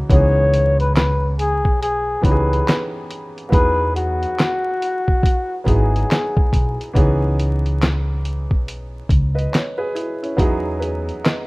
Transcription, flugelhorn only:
0, 0, Header, 1, 2, 480
1, 0, Start_track
1, 0, Key_signature, 4, "minor"
1, 0, Tempo, 857143
1, 53, Time_signature, 4, 2, 24, 8
1, 6420, End_track
2, 0, Start_track
2, 0, Title_t, "Flugelhorn"
2, 0, Program_c, 0, 56
2, 59, Note_on_c, 0, 73, 93
2, 427, Note_off_c, 0, 73, 0
2, 451, Note_on_c, 0, 71, 82
2, 527, Note_off_c, 0, 71, 0
2, 536, Note_on_c, 0, 71, 73
2, 752, Note_off_c, 0, 71, 0
2, 779, Note_on_c, 0, 68, 87
2, 993, Note_off_c, 0, 68, 0
2, 1018, Note_on_c, 0, 68, 84
2, 1233, Note_off_c, 0, 68, 0
2, 1256, Note_on_c, 0, 71, 76
2, 1625, Note_off_c, 0, 71, 0
2, 1979, Note_on_c, 0, 71, 89
2, 2194, Note_off_c, 0, 71, 0
2, 2218, Note_on_c, 0, 66, 84
2, 3153, Note_off_c, 0, 66, 0
2, 3180, Note_on_c, 0, 68, 73
2, 3874, Note_off_c, 0, 68, 0
2, 6420, End_track
0, 0, End_of_file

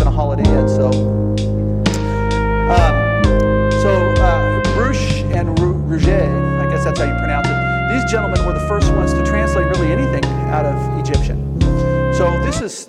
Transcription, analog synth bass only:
0, 0, Header, 1, 2, 480
1, 0, Start_track
1, 0, Tempo, 930233
1, 232, Time_signature, 6, 3, 24, 8
1, 6514, End_track
2, 0, Start_track
2, 0, Title_t, "Analog synth bass"
2, 0, Program_c, 0, 38
2, 0, Note_on_c, 0, 33, 94
2, 212, Note_off_c, 0, 33, 0
2, 236, Note_on_c, 0, 32, 112
2, 1413, Note_off_c, 0, 32, 0
2, 1435, Note_on_c, 0, 33, 90
2, 1652, Note_off_c, 0, 33, 0
2, 1675, Note_on_c, 0, 32, 113
2, 2373, Note_off_c, 0, 32, 0
2, 2398, Note_on_c, 0, 31, 94
2, 2854, Note_off_c, 0, 31, 0
2, 2880, Note_on_c, 0, 38, 83
2, 3095, Note_off_c, 0, 38, 0
2, 3116, Note_on_c, 0, 37, 109
2, 3573, Note_off_c, 0, 37, 0
2, 3600, Note_on_c, 0, 34, 86
2, 3815, Note_off_c, 0, 34, 0
2, 3838, Note_on_c, 0, 36, 86
2, 4315, Note_on_c, 0, 38, 84
2, 4322, Note_off_c, 0, 36, 0
2, 4532, Note_off_c, 0, 38, 0
2, 4555, Note_on_c, 0, 37, 111
2, 5012, Note_off_c, 0, 37, 0
2, 5035, Note_on_c, 0, 36, 98
2, 5253, Note_off_c, 0, 36, 0
2, 5274, Note_on_c, 0, 36, 95
2, 5732, Note_off_c, 0, 36, 0
2, 5754, Note_on_c, 0, 37, 79
2, 5972, Note_off_c, 0, 37, 0
2, 5994, Note_on_c, 0, 36, 108
2, 6452, Note_off_c, 0, 36, 0
2, 6478, Note_on_c, 0, 33, 89
2, 6514, Note_off_c, 0, 33, 0
2, 6514, End_track
0, 0, End_of_file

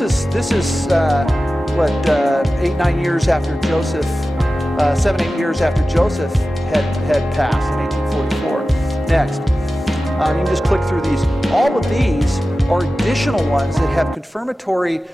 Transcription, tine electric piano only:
0, 0, Header, 1, 2, 480
1, 0, Start_track
1, 0, Tempo, 780234
1, 789, Time_signature, 4, 2, 24, 8
1, 8704, End_track
2, 0, Start_track
2, 0, Title_t, "Tine electric piano"
2, 0, Program_c, 0, 4
2, 0, Control_c, 0, 64, 127
2, 0, Note_on_c, 0, 61, 78
2, 0, Note_on_c, 0, 65, 70
2, 0, Note_on_c, 0, 68, 75
2, 0, Note_on_c, 0, 70, 83
2, 754, Note_off_c, 0, 61, 0
2, 760, Note_off_c, 0, 65, 0
2, 764, Note_off_c, 0, 68, 0
2, 768, Note_off_c, 0, 70, 0
2, 772, Note_on_c, 0, 63, 81
2, 783, Note_on_c, 0, 65, 74
2, 794, Note_on_c, 0, 68, 72
2, 797, Control_c, 0, 64, 0
2, 805, Note_on_c, 0, 72, 89
2, 920, Control_c, 0, 64, 127
2, 2676, Note_off_c, 0, 63, 0
2, 2682, Note_off_c, 0, 65, 0
2, 2687, Note_off_c, 0, 68, 0
2, 2692, Note_on_c, 0, 60, 80
2, 2693, Note_off_c, 0, 72, 0
2, 2702, Note_on_c, 0, 65, 74
2, 2711, Note_on_c, 0, 68, 72
2, 2718, Control_c, 0, 64, 0
2, 2721, Note_on_c, 0, 72, 91
2, 2819, Control_c, 0, 64, 127
2, 4597, Note_off_c, 0, 60, 0
2, 4602, Note_off_c, 0, 65, 0
2, 4605, Note_on_c, 0, 63, 79
2, 4607, Note_off_c, 0, 68, 0
2, 4612, Note_off_c, 0, 72, 0
2, 4616, Note_on_c, 0, 65, 68
2, 4629, Note_on_c, 0, 68, 74
2, 4636, Note_on_c, 0, 72, 87
2, 4639, Control_c, 0, 64, 0
2, 4761, Control_c, 0, 64, 127
2, 6046, Note_off_c, 0, 68, 0
2, 6050, Note_off_c, 0, 72, 0
2, 6192, Note_on_c, 0, 75, 61
2, 6195, Note_on_c, 0, 72, 54
2, 6306, Note_off_c, 0, 75, 0
2, 6308, Note_off_c, 0, 72, 0
2, 6309, Note_on_c, 0, 73, 71
2, 6313, Note_on_c, 0, 70, 62
2, 6424, Note_off_c, 0, 73, 0
2, 6427, Note_off_c, 0, 70, 0
2, 6433, Note_on_c, 0, 72, 68
2, 6438, Note_on_c, 0, 68, 56
2, 6514, Note_off_c, 0, 63, 0
2, 6520, Note_off_c, 0, 65, 0
2, 6541, Note_on_c, 0, 61, 77
2, 6552, Note_on_c, 0, 65, 75
2, 6556, Note_off_c, 0, 68, 0
2, 6560, Control_c, 0, 64, 0
2, 6563, Note_on_c, 0, 68, 69
2, 6572, Note_on_c, 0, 70, 87
2, 6661, Note_off_c, 0, 72, 0
2, 6671, Control_c, 0, 64, 127
2, 8443, Note_off_c, 0, 61, 0
2, 8448, Note_off_c, 0, 65, 0
2, 8454, Note_off_c, 0, 68, 0
2, 8455, Note_on_c, 0, 63, 75
2, 8458, Note_off_c, 0, 70, 0
2, 8467, Note_on_c, 0, 65, 78
2, 8476, Note_on_c, 0, 68, 76
2, 8479, Control_c, 0, 64, 0
2, 8486, Note_on_c, 0, 72, 83
2, 8572, Control_c, 0, 64, 127
2, 8704, Note_off_c, 0, 63, 0
2, 8704, Note_off_c, 0, 65, 0
2, 8704, Note_off_c, 0, 68, 0
2, 8704, Note_off_c, 0, 72, 0
2, 8704, End_track
0, 0, End_of_file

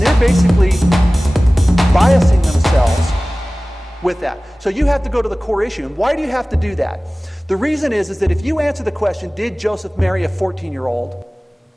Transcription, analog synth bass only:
0, 0, Header, 1, 2, 480
1, 0, Start_track
1, 0, Tempo, 431655
1, 1509, Time_signature, 4, 2, 24, 8
1, 12479, End_track
2, 0, Start_track
2, 0, Title_t, "Analog synth bass"
2, 0, Program_c, 0, 38
2, 189, Note_on_c, 0, 38, 88
2, 272, Note_off_c, 0, 38, 0
2, 309, Note_on_c, 0, 38, 102
2, 392, Note_off_c, 0, 38, 0
2, 429, Note_on_c, 0, 38, 90
2, 512, Note_off_c, 0, 38, 0
2, 669, Note_on_c, 0, 38, 82
2, 752, Note_off_c, 0, 38, 0
2, 789, Note_on_c, 0, 38, 99
2, 872, Note_off_c, 0, 38, 0
2, 909, Note_on_c, 0, 38, 94
2, 992, Note_off_c, 0, 38, 0
2, 1149, Note_on_c, 0, 38, 89
2, 1232, Note_off_c, 0, 38, 0
2, 1269, Note_on_c, 0, 38, 97
2, 1352, Note_off_c, 0, 38, 0
2, 1389, Note_on_c, 0, 38, 92
2, 1472, Note_off_c, 0, 38, 0
2, 1630, Note_on_c, 0, 40, 86
2, 1712, Note_off_c, 0, 40, 0
2, 1749, Note_on_c, 0, 42, 97
2, 1832, Note_off_c, 0, 42, 0
2, 1869, Note_on_c, 0, 40, 93
2, 1952, Note_off_c, 0, 40, 0
2, 2109, Note_on_c, 0, 40, 86
2, 2192, Note_off_c, 0, 40, 0
2, 2229, Note_on_c, 0, 40, 98
2, 2312, Note_off_c, 0, 40, 0
2, 2349, Note_on_c, 0, 40, 95
2, 2432, Note_off_c, 0, 40, 0
2, 2590, Note_on_c, 0, 40, 83
2, 2672, Note_off_c, 0, 40, 0
2, 2709, Note_on_c, 0, 38, 99
2, 2792, Note_off_c, 0, 38, 0
2, 2829, Note_on_c, 0, 40, 93
2, 2912, Note_off_c, 0, 40, 0
2, 3068, Note_on_c, 0, 40, 84
2, 3152, Note_off_c, 0, 40, 0
2, 3189, Note_on_c, 0, 40, 99
2, 3272, Note_off_c, 0, 40, 0
2, 3308, Note_on_c, 0, 40, 90
2, 3391, Note_off_c, 0, 40, 0
2, 3429, Note_on_c, 0, 33, 87
2, 5325, Note_off_c, 0, 33, 0
2, 5349, Note_on_c, 0, 33, 91
2, 7245, Note_off_c, 0, 33, 0
2, 7269, Note_on_c, 0, 40, 90
2, 9165, Note_off_c, 0, 40, 0
2, 9189, Note_on_c, 0, 40, 87
2, 11085, Note_off_c, 0, 40, 0
2, 11109, Note_on_c, 0, 42, 89
2, 12479, Note_off_c, 0, 42, 0
2, 12479, End_track
0, 0, End_of_file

